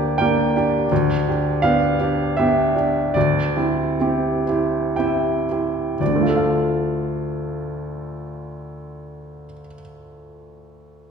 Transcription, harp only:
Already playing: D3 D4 A#4 D5
0.19 G5
0.55 D5
0.91 D3
1.28 D4
1.63 B4
1.99 D5
2.37 G5
2.75 D5
3.15 D3
3.57 C4
4.00 G4
4.47 C5
4.98 E5
5.49 C5
5.99 D3
6.06 A3
6.12 D4
6.20 F4
6.27 A4
6.34 F5

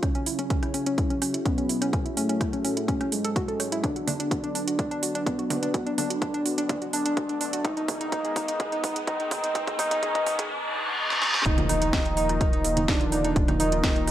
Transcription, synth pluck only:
0.03 C#4
0.15 C#4
0.27 E4
0.39 C#4
0.50 C#4
0.63 E4
0.74 C#4
0.87 C#4
0.98 E4
1.10 C#4
1.22 C#4
1.34 E4
1.46 C#4
1.58 C#4
1.69 E4
1.82 C#4
1.93 C#4
2.06 E4
2.17 C#4
2.29 C#4
2.41 E4
2.53 C#4
2.65 C#4
2.77 E4
2.88 C#4
3.01 C#4
3.12 A4
3.25 A4
3.36 F#4
3.48 A4
3.60 C#5
3.72 E4
3.84 D4
3.96 F#4
4.07 D4
4.20 D4
4.31 F#4
4.44 D4
4.55 D4
4.67 F#4
4.79 D4
4.91 D4
5.03 F#4
5.15 D4
5.26 D4
5.39 F#4
5.50 D4
5.63 D4
5.74 F#4
5.86 D4
5.98 D4
6.10 F#4
6.22 D4
6.34 D4
6.46 F#4
6.58 D4
6.69 D4
6.82 F#4
6.93 D4
7.06 D4
7.17 F#4
7.29 D4
7.41 D4
7.53 F#4
7.65 D#4
7.77 D#4
7.89 G#4
8.01 D#4
8.12 D#4
8.25 G#4
8.36 D#4
8.49 D#4
8.60 G#4
8.72 D#4
8.84 D#4
8.96 G#4
9.07 D#4
9.20 D#4
9.31 G#4
9.44 D#4
9.55 D#4
9.68 G#4
9.79 D#4
9.91 D#4
10.03 G#4
10.15 D#4
10.27 D#4
10.39 G#4
11.46 D#4
11.58 F4
11.69 D#4
11.82 D#4
12.06 D#4
12.17 D#4
12.29 F4
12.41 D#4
12.53 D#4
12.65 F4
12.77 D#4
12.88 D#4
13.01 F4
13.12 D#4
13.25 D#4
13.36 F4
13.48 D#4
13.60 D#4
13.72 F4
13.84 D#4
13.96 D#4
14.07 F4

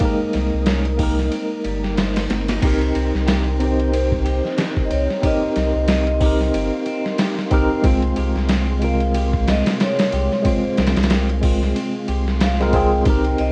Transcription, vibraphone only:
3.29 A#4
3.94 C5
4.85 D#5
4.91 C#5
5.24 D#5
5.89 D#5
8.83 F5
9.49 D#5
9.82 C#5
10.47 C5
10.81 A#4
12.43 F5
12.75 G5
13.40 D#5

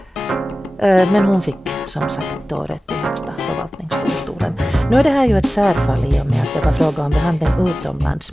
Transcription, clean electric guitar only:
0.16 F4 G#4 D#5
0.31 muted clean electric guitar stroke
0.50 muted clean electric guitar stroke
0.65 muted clean electric guitar stroke
0.83 muted clean electric guitar stroke
0.97 F4 G#4 C#5
1.18 muted clean electric guitar stroke
1.33 muted clean electric guitar stroke
1.52 muted clean electric guitar stroke
1.66 F4 G#4 C#5
1.86 muted clean electric guitar stroke
2.02 muted clean electric guitar stroke
2.21 F4 G#4 D#5
2.36 muted clean electric guitar stroke
2.55 muted clean electric guitar stroke
2.71 muted clean electric guitar stroke
2.89 F4 G#4 D#5
3.04 muted clean electric guitar stroke
3.23 muted clean electric guitar stroke
3.38 F4 G#4 C#5
3.73 muted clean electric guitar stroke
3.92 F4 G#4 C#5
4.05 F4 G#4 C#5
4.40 muted clean electric guitar stroke
4.59 F4 G#4 C#5
4.74 muted clean electric guitar stroke
4.93 F4 G#4 C#5
5.08 muted clean electric guitar stroke
5.28 muted clean electric guitar stroke
5.44 muted clean electric guitar stroke
5.63 F4 G#4 D#5
5.78 muted clean electric guitar stroke
5.97 muted clean electric guitar stroke
6.12 muted clean electric guitar stroke
6.30 muted clean electric guitar stroke
6.44 F4 G#4 C#5
6.63 muted clean electric guitar stroke
6.79 muted clean electric guitar stroke
6.97 muted clean electric guitar stroke
7.12 F4 G#4 C#5
7.32 muted clean electric guitar stroke
7.48 muted clean electric guitar stroke
7.66 F4 G#4 D#5
7.81 muted clean electric guitar stroke
8.01 muted clean electric guitar stroke

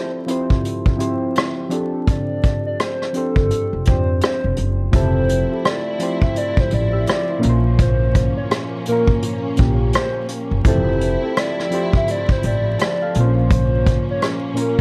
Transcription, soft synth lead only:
Already playing: C5
2.10 D5
2.66 D5
2.81 C5
3.17 A4
3.88 C5
4.24 C5
4.95 C5
5.67 D5
6.23 E5
6.37 D5
6.60 C5
6.74 D5
7.10 D5
7.81 C5
8.37 C#5
8.88 A#4
9.95 C5
10.67 C5
11.39 D5
11.97 E5
12.11 D5
12.32 C5
12.47 D5
12.83 D5
13.53 C5
14.11 C#5
14.61 A#4

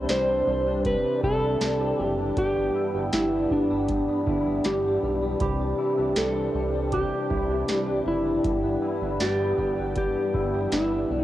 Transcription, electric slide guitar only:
0.10 C5
0.86 B4
1.24 A4
2.05 G4
2.38 G4
3.14 E4
3.52 D4
4.66 G4
5.42 G4
6.17 A4
6.94 G4
8.08 E4
9.22 G4
9.98 G4
10.73 E4

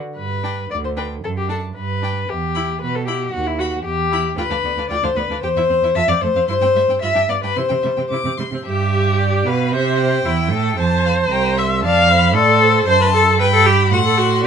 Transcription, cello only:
0.17 G2
0.71 D2
1.24 F#2
1.76 G2
2.29 E2
2.81 B2
3.33 D#2
3.85 E2
4.37 D2
4.51 D2
4.64 D2
4.77 D2
4.90 D2
5.04 D2
5.16 D2
5.30 D2
5.43 E2
5.56 E2
5.69 E2
5.82 E2
5.95 F2
6.08 F2
6.21 F2
6.34 F2
6.48 G2
6.61 G2
6.74 G2
6.88 G2
7.02 G2
7.15 G2
7.29 G2
7.43 G2
7.57 C3
7.70 C3
7.84 C3
7.98 C3
8.11 C3
8.24 C3
8.38 C3
8.51 C3
8.65 G2
9.46 B2
9.72 C3
10.25 E2
10.51 A2
10.78 F2
11.30 C2
11.82 F2
12.34 A2
12.87 F#2
13.39 G2
13.91 A2

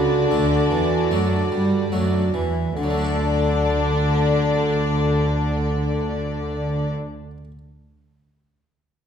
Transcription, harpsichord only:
Already playing: C#3
0.31 D3 A3 D4
0.71 E3
1.11 F#3 A3 D4
1.52 G3
1.92 F#3 A3 D4
2.34 E3
2.77 D3
2.83 F#3
2.90 A3
2.97 D4
3.04 A4

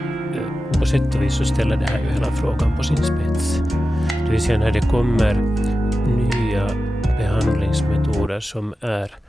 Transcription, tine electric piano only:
Already playing: D3 F3 D4 E4 C5
0.71 C3 A#3
0.76 C4 D4
0.81 C5
2.92 D#3 A#3
2.98 F#3 F4
3.03 C#5
5.15 G#3 D#4
5.21 F#4 A#4
5.26 B3
7.37 D3 D4
7.42 F3 E4
7.47 C5

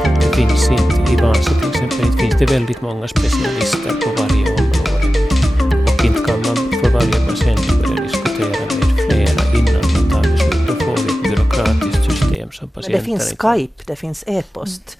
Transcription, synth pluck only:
0.05 G4
0.21 A4
0.33 D5
0.50 D4
0.62 A4
0.78 C4
0.90 D4
1.06 C4
1.18 G4
1.34 C5
1.46 E4
1.62 D4
1.74 A4
1.91 C4
2.03 C4
2.19 A4
2.31 G4
2.47 A4
3.16 D4
3.32 C4
3.44 G4
3.61 C5
3.73 E4
3.89 D4
4.02 A4
4.18 C4
4.30 C4
4.46 A4
4.58 G4
4.75 A4
4.87 D5
5.03 D4
5.15 A4
5.31 C4
5.43 D4
5.60 C4
5.71 G4
5.88 C5
6.00 E4
6.16 D4
6.28 A4
6.44 C4
6.57 C4
6.73 A4
6.85 G4
7.01 A4
7.13 D5
7.29 D4
7.41 A4
7.57 C4
7.69 D4
7.85 C4
7.97 G4
8.13 C5
8.25 E4
8.42 D4
8.54 A4
8.70 C4
8.82 C4
8.98 A4
9.10 G4
9.26 A4
9.38 D5
9.55 D4
9.67 A4
9.83 C4
9.95 D4
10.12 C4
10.24 G4
10.40 C5
10.52 E4
10.68 D4
10.80 A4
10.96 C4
11.08 C4
11.24 A4
11.37 D4
11.53 C5
11.65 A3
11.81 D4
11.94 G4
12.10 D4
12.22 D4

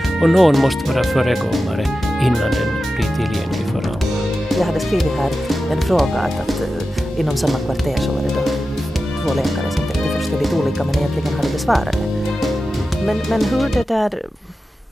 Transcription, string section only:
Already playing: D4 A#4
0.54 A#4
0.86 G#4 C5
1.84 G#4
2.02 C#4 G#4
2.32 G#4 C5
2.83 A#4
3.01 C#4 F4 G#4
4.02 D#4 G4 A#4
4.33 D#4 G4 C5
4.82 D#5
4.99 E4 G4 C5
5.50 E4 G4 A#4
5.98 C4 D#4 G#4
8.27 F4 G#4 C5
8.95 F4 B4 D5
9.45 F4 B4 D5
9.95 G#4 C5 D#5
10.25 D#4 G#4 C5
10.93 C#4 G4 A#4
12.24 D#4 F4 C5
12.92 C5 D#5
13.41 C5 D#5

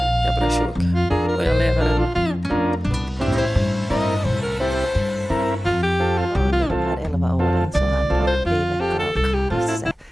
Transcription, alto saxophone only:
Already playing: F5
0.93 F4
1.10 G#4
1.28 A#4
1.45 C5
1.80 A#4
1.98 F4
2.15 F4
3.37 C5
3.55 C5
3.90 D#5
4.24 C5
4.43 A#4
4.60 C5
5.65 F4
5.83 G4
6.18 F4
6.35 G4
6.52 F4
7.74 D5
8.27 C5
8.46 F4
8.80 G4
8.99 A4
9.16 A4
9.34 G4
9.51 F4
9.68 E4
9.86 E4

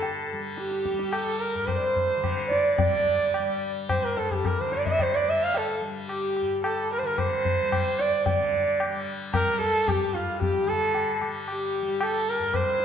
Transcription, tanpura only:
Already playing: G2 D3 G3
0.33 G3
0.93 G3
1.55 G2
2.16 D3
2.77 G3
3.39 G3
3.99 G2
4.60 D3
5.20 G3
5.82 G3
6.41 G2
7.02 D3
7.62 G3
8.28 D3
8.87 G3
9.46 G3
10.04 G2
10.63 D3
11.22 G3
11.82 G3
12.39 G2

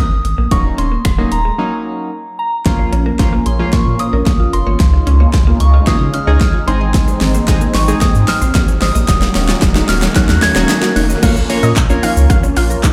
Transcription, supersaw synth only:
2.66 A#3 C#4 F4
4.80 C#3 G#3 D#4
6.68 C4
9.09 D#3 A#3 C#4 F#4
11.23 A#3 C#4 F4

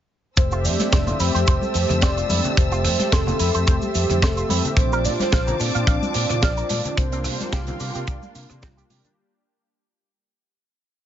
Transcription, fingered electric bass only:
0.37 F1
0.65 F2
0.80 muted fingered electric bass stroke
0.93 F1
1.20 F2
1.35 F2
1.48 F1
1.75 F2
1.90 F2
2.02 F1
2.30 F2
2.57 F1
2.85 F2
3.00 muted fingered electric bass stroke
3.12 F1
3.40 F2
3.55 F2
3.68 F1
3.95 F2
4.10 F2
4.22 F1
4.50 F2
4.77 A#1
5.05 A#2
5.20 muted fingered electric bass stroke
5.33 A#1
5.60 A#2
5.75 A#2
5.87 A#1
6.15 A#2
6.30 A#2
6.43 A#1
6.70 A#2
6.98 C2
7.25 C3
7.40 muted fingered electric bass stroke
7.53 C2
7.80 C3
7.95 C3
8.08 C2
8.35 C3
8.50 C3
8.63 C2
8.91 C3

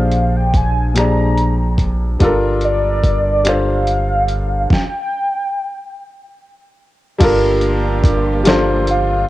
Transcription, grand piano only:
Already playing: A#2 F3 D4 G4 G#4 C5
0.94 A#2 F3 D4 G4 G#4
0.99 D5
2.19 G3 D4 F4 A4
2.24 A#4
3.44 G3 D4 F4 A4
3.49 C5
7.18 G3 D4 F4 A4
7.24 A#4
8.44 G3 D4 F4 A4
8.48 C5

